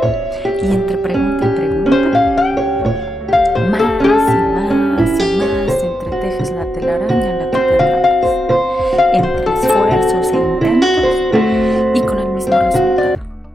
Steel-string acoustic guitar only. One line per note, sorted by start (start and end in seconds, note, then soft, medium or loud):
0.02 0.66 A2 medium
0.02 2.56 C#5 medium
0.45 1.42 G4 medium
0.71 1.36 A2 medium
1.14 1.84 C#4 medium
1.42 2.07 A2 medium
1.42 2.11 G4 medium
1.86 2.80 C#4 medium
2.12 2.77 A2 medium
2.12 2.80 G4 medium
2.57 2.80 C#5 medium
2.85 3.49 A2 medium
2.85 5.39 C#5 medium
3.28 4.25 G4 soft
3.56 4.20 A2 medium
4.00 4.69 C#4 soft
4.27 4.91 A2 medium
4.27 4.96 G4 medium
4.70 5.64 C#4 medium
4.98 5.61 A2 medium
4.98 5.19 E4 medium
5.19 5.67 G4 soft
5.42 5.64 C#5 medium
5.68 6.32 D3 medium
5.68 8.22 C5 medium
6.12 7.09 F#4 medium
6.39 7.03 D3 medium
6.82 7.52 C4 soft
7.09 7.73 D3 medium
7.09 7.80 F#4 medium
7.52 9.61 C4 medium
7.80 8.44 D3 medium
7.80 8.53 F#4 medium
8.22 8.50 C5 medium
8.49 9.14 D3 medium
8.49 11.02 C5 medium
8.92 9.90 F#4 medium
9.19 9.84 D3 medium
9.63 10.32 C4 soft
9.91 10.55 D3 medium
9.91 10.61 F#4 medium
10.33 11.32 C4 medium
10.61 11.26 D3 medium
10.61 10.82 E4 medium
10.82 11.31 F#4 soft
11.03 11.28 C5 medium
11.32 11.97 D3 medium
11.32 13.15 A3 medium
11.32 12.46 C4 medium
11.32 11.75 F#4 medium
11.32 13.15 C5 medium
11.75 12.75 F#4 soft
12.03 12.67 D3 medium
12.47 13.15 C4 medium
12.74 13.15 D3 medium
12.74 13.15 F#4 medium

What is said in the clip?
Y entre pregunta y pregunta, más y más y más entretejes la telaraña en la que te atrapas. Entre esfuerzos e intentos y con el mismo resultado.